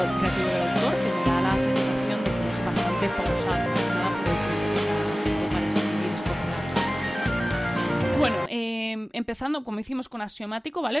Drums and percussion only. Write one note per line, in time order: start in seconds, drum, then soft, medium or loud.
0.00 open hi-hat medium
0.25 kick loud
0.25 crash medium
0.25 shaker medium
0.50 open hi-hat medium
0.50 shaker medium
0.76 snare loud
0.76 open hi-hat medium
0.76 shaker loud
1.01 snare soft
1.01 open hi-hat medium
1.01 shaker medium
1.13 snare soft
1.26 kick loud
1.26 open hi-hat medium
1.26 shaker medium
1.51 kick medium
1.51 open hi-hat medium
1.51 shaker medium
1.76 snare loud
1.76 open hi-hat medium
1.76 shaker loud
2.01 open hi-hat medium
2.01 shaker medium
2.26 kick loud
2.26 open hi-hat medium
2.26 shaker loud
2.51 open hi-hat soft
2.51 shaker medium
2.76 snare loud
2.76 open hi-hat medium
2.76 shaker loud
3.00 open hi-hat soft
3.00 shaker medium
3.14 snare soft
3.25 kick loud
3.25 open hi-hat medium
3.25 shaker loud
3.51 kick medium
3.51 open hi-hat medium
3.51 shaker medium
3.75 snare loud
3.75 open hi-hat medium
3.75 shaker medium
4.00 open hi-hat medium
4.00 shaker medium
4.25 kick loud
4.25 crash medium
4.25 shaker medium
4.50 open hi-hat medium
4.50 shaker medium
4.75 snare loud
4.75 open hi-hat medium
4.75 shaker medium
5.02 open hi-hat medium
5.02 shaker medium
5.14 snare soft
5.26 kick loud
5.26 open hi-hat medium
5.26 shaker medium
5.51 kick medium
5.51 open hi-hat medium
5.51 shaker medium
5.76 snare loud
5.76 open hi-hat medium
5.76 shaker medium
6.01 open hi-hat medium
6.01 shaker medium
6.26 kick loud
6.26 open hi-hat medium
6.26 shaker loud
6.51 open hi-hat medium
6.51 shaker medium
6.76 snare loud
6.76 open hi-hat medium
6.76 shaker loud
7.01 snare soft
7.01 open hi-hat medium
7.01 shaker medium
7.14 snare soft
7.26 kick loud
7.26 open hi-hat medium
7.26 shaker loud
7.50 kick medium
7.50 open hi-hat medium
7.50 shaker medium
7.75 snare medium
7.75 shaker loud
7.88 high tom medium
8.01 mid tom medium
8.01 shaker medium
8.13 floor tom medium